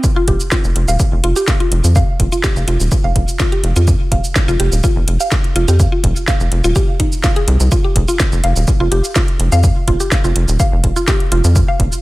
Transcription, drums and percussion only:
0.04 kick, shaker
0.28 kick, closed hi-hat
0.40 shaker
0.52 kick, snare, shaker
0.64 shaker
0.76 closed hi-hat
0.88 shaker
1.00 kick, shaker
1.24 closed hi-hat
1.36 shaker
1.48 kick, snare, shaker
1.60 closed hi-hat
1.72 closed hi-hat
1.84 closed hi-hat, shaker
1.96 kick, shaker
2.20 kick, closed hi-hat
2.32 shaker
2.44 kick, snare, shaker
2.56 shaker
2.68 closed hi-hat
2.80 shaker
2.92 kick, shaker
3.16 kick, closed hi-hat
3.28 shaker
3.40 kick, snare, shaker
3.52 closed hi-hat
3.64 closed hi-hat
3.76 closed hi-hat, shaker
3.88 kick, shaker
4.12 kick, closed hi-hat
4.24 shaker
4.36 kick, snare, shaker
4.48 shaker
4.60 closed hi-hat
4.72 shaker
4.84 kick, shaker
5.08 closed hi-hat
5.20 shaker
5.32 kick, snare, shaker
5.44 closed hi-hat
5.56 closed hi-hat
5.68 closed hi-hat, shaker
5.80 kick, shaker
6.04 kick, closed hi-hat
6.16 shaker
6.28 kick, snare, shaker
6.40 shaker
6.52 closed hi-hat
6.64 shaker
6.76 kick, shaker
7.00 kick, closed hi-hat
7.12 shaker
7.24 kick, snare, shaker
7.36 closed hi-hat
7.48 closed hi-hat
7.60 closed hi-hat, shaker
7.72 kick, shaker
7.96 kick, closed hi-hat
8.08 shaker
8.20 kick, snare, shaker
8.32 shaker
8.44 closed hi-hat
8.56 shaker
8.68 kick, shaker
8.92 closed hi-hat
9.04 shaker
9.16 kick, snare, shaker
9.28 closed hi-hat
9.40 closed hi-hat
9.52 closed hi-hat, shaker
9.64 kick, shaker
9.88 kick, closed hi-hat
10.00 shaker
10.12 kick, snare, shaker
10.24 shaker
10.36 closed hi-hat
10.48 shaker
10.60 kick, shaker
10.84 kick, closed hi-hat
10.96 shaker
11.08 kick, snare, shaker
11.20 closed hi-hat
11.32 closed hi-hat
11.44 closed hi-hat, shaker
11.56 kick, shaker
11.80 kick, closed hi-hat
11.92 shaker

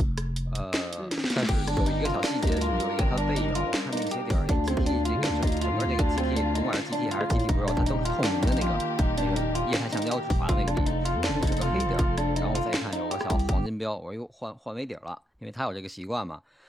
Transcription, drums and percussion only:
0.18 cross-stick, closed hi-hat
0.36 closed hi-hat
0.55 closed hi-hat
0.73 finger snap, snare, closed hi-hat
0.93 closed hi-hat
1.11 snare, closed hi-hat
1.18 snare
1.24 snare
1.30 snare, closed hi-hat
1.36 snare, closed hi-hat
1.43 snare
1.49 kick, closed hi-hat, crash
1.67 cross-stick, closed hi-hat
1.77 kick
1.86 closed hi-hat
2.05 closed hi-hat
2.23 finger snap, snare, closed hi-hat
2.43 kick, closed hi-hat
2.47 closed hi-hat
2.52 closed hi-hat
2.57 closed hi-hat
2.61 closed hi-hat
2.80 closed hi-hat
2.99 kick, closed hi-hat
3.18 closed hi-hat
3.36 closed hi-hat
3.55 closed hi-hat
3.73 finger snap, snare, closed hi-hat
3.93 closed hi-hat
3.97 closed hi-hat
4.02 closed hi-hat
4.07 closed hi-hat
4.11 closed hi-hat
4.30 kick, open hi-hat
4.49 kick, closed hi-hat
4.68 cross-stick, closed hi-hat
4.77 kick
4.86 closed hi-hat
5.05 closed hi-hat
5.23 finger snap, snare, closed hi-hat
5.43 kick, closed hi-hat
5.47 closed hi-hat
5.52 closed hi-hat
5.57 closed hi-hat
5.61 closed hi-hat
5.80 closed hi-hat
5.99 kick, closed hi-hat
6.18 cross-stick, closed hi-hat
6.36 closed hi-hat
6.55 closed hi-hat
6.73 finger snap, snare, closed hi-hat
6.93 closed hi-hat
7.11 closed hi-hat
7.21 cross-stick
7.30 kick, closed hi-hat
7.40 closed hi-hat
7.49 kick, closed hi-hat
7.68 cross-stick, closed hi-hat
7.77 kick
7.86 closed hi-hat
8.05 closed hi-hat
8.23 finger snap, snare, closed hi-hat
8.43 kick, closed hi-hat
8.47 closed hi-hat
8.52 closed hi-hat
8.57 closed hi-hat
8.61 closed hi-hat
8.80 closed hi-hat
8.99 kick, closed hi-hat
9.18 closed hi-hat
9.36 closed hi-hat
9.55 closed hi-hat
9.73 finger snap, snare, closed hi-hat
9.93 closed hi-hat
9.97 closed hi-hat
10.02 closed hi-hat
10.07 closed hi-hat
10.11 closed hi-hat
10.30 kick, open hi-hat
10.49 kick, closed hi-hat
10.68 cross-stick, closed hi-hat
10.77 kick
10.86 closed hi-hat
11.05 closed hi-hat
11.23 finger snap, snare, closed hi-hat
11.43 kick, closed hi-hat
11.47 closed hi-hat
11.52 closed hi-hat
11.57 closed hi-hat
11.61 closed hi-hat
11.80 closed hi-hat
11.99 kick, closed hi-hat
12.18 cross-stick, closed hi-hat
12.36 closed hi-hat
12.55 closed hi-hat
12.73 finger snap, snare, closed hi-hat
12.93 closed hi-hat
13.11 closed hi-hat
13.21 cross-stick
13.30 kick, closed hi-hat
13.39 closed hi-hat
13.49 kick, closed hi-hat

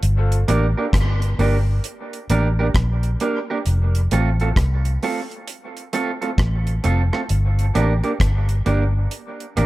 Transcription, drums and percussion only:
0.03 closed hi-hat
0.32 closed hi-hat
0.48 closed hi-hat
0.93 kick, cross-stick, closed hi-hat
1.22 closed hi-hat
1.39 open hi-hat
1.84 closed hi-hat
2.13 closed hi-hat
2.30 closed hi-hat
2.75 kick, cross-stick, closed hi-hat
3.03 closed hi-hat
3.20 closed hi-hat
3.66 closed hi-hat
3.95 closed hi-hat
4.11 closed hi-hat
4.40 closed hi-hat
4.56 kick, cross-stick, closed hi-hat
4.85 closed hi-hat
5.03 open hi-hat
5.31 closed hi-hat
5.48 closed hi-hat
5.77 closed hi-hat
5.93 closed hi-hat
6.22 closed hi-hat
6.38 kick, cross-stick, closed hi-hat
6.67 closed hi-hat
6.84 closed hi-hat
7.13 cross-stick
7.29 closed hi-hat
7.59 closed hi-hat
7.75 closed hi-hat
8.04 closed hi-hat
8.20 kick, cross-stick, closed hi-hat
8.49 closed hi-hat
8.66 closed hi-hat
9.11 closed hi-hat
9.40 closed hi-hat
9.57 closed hi-hat

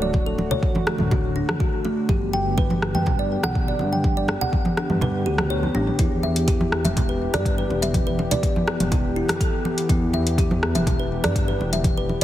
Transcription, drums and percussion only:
0.02 mid tom
0.13 kick, high conga
0.38 muted conga
0.51 low conga
0.63 kick
0.75 muted conga, high conga
0.87 cross-stick
0.98 mid tom, high conga
1.11 kick, muted conga, low conga
1.49 cross-stick, mid tom, muted conga, high conga
1.60 kick
1.85 muted conga
2.09 kick, high conga
2.34 muted conga
2.58 kick, high conga
2.70 muted conga, high conga
2.82 cross-stick
2.95 mid tom, high conga
3.06 kick, muted conga, low conga
3.43 cross-stick, muted conga, high conga
3.55 kick
3.79 muted conga
3.92 mid tom
4.04 kick, high conga
4.28 cross-stick, muted conga
4.42 low conga
4.53 kick, high conga
4.65 muted conga, high conga
4.77 cross-stick
4.90 mid tom, high conga
5.01 muted conga, low conga
5.38 cross-stick, mid tom, muted conga, high conga
5.63 high tom, high conga
5.75 mid tom, muted conga
5.87 mid tom
5.99 kick, closed hi-hat, high conga
6.23 muted conga
6.36 closed hi-hat
6.47 kick, closed hi-hat, high conga
6.61 muted conga, high conga
6.72 cross-stick
6.85 closed hi-hat, mid tom, high conga
6.97 kick, closed hi-hat, muted conga, low conga
7.34 cross-stick, closed hi-hat, muted conga, high conga
7.45 kick, closed hi-hat
7.70 muted conga
7.83 closed hi-hat, mid tom
7.94 kick, closed hi-hat, high conga
8.19 muted conga
8.31 closed hi-hat, low conga
8.43 kick, closed hi-hat
8.56 muted conga, high conga
8.68 cross-stick
8.80 closed hi-hat, mid tom, high conga
8.91 kick, closed hi-hat, muted conga, low conga
9.29 cross-stick, closed hi-hat, mid tom, muted conga, high conga
9.41 kick, closed hi-hat
9.65 muted conga
9.78 closed hi-hat
9.89 kick, closed hi-hat, high conga
10.13 muted conga
10.27 closed hi-hat
10.38 kick, closed hi-hat, high conga
10.51 muted conga, high conga
10.63 cross-stick
10.75 closed hi-hat, mid tom, high conga
10.87 kick, closed hi-hat, muted conga, low conga
11.24 cross-stick, closed hi-hat, muted conga, high conga
11.36 kick, closed hi-hat
11.61 muted conga
11.73 closed hi-hat, mid tom
11.84 kick, closed hi-hat, high conga
12.09 muted conga

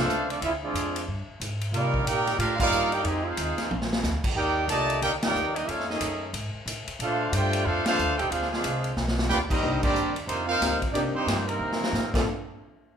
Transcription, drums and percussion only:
0.09 hi-hat pedal
0.30 ride
0.42 ride
0.75 hi-hat pedal, ride
0.96 ride
1.41 hi-hat pedal, ride
1.61 ride
1.74 ride
1.94 kick
2.07 hi-hat pedal, ride
2.27 snare, ride
2.40 ride
2.60 kick, crash
2.72 hi-hat pedal
2.92 ride
3.04 ride
3.37 hi-hat pedal, ride
3.58 snare, ride
3.71 high tom
3.82 snare
3.93 snare
4.04 snare, hi-hat pedal
4.24 kick, crash
4.69 hi-hat pedal, ride
4.90 ride
5.02 ride
5.22 snare, ride
5.35 hi-hat pedal
5.56 ride
5.69 ride
5.80 snare
5.90 snare
6.01 hi-hat pedal, ride
6.34 ride
6.67 hi-hat pedal, ride
6.87 ride
7.00 ride
7.33 hi-hat pedal, ride
7.53 ride
7.86 snare, ride
7.98 hi-hat pedal
8.19 ride
8.32 ride
8.42 snare
8.53 snare
8.64 hi-hat pedal, ride
8.84 ride
8.97 snare
9.08 snare
9.19 snare
9.30 snare, hi-hat pedal
9.50 kick, crash
9.83 kick, crash
9.95 hi-hat pedal
10.16 ride
10.29 ride
10.62 snare, hi-hat pedal, ride
10.82 kick, ride
10.95 ride
11.28 snare, hi-hat pedal, ride
11.49 ride
11.72 snare
11.84 snare
11.94 snare, hi-hat pedal
12.14 kick, snare, crash

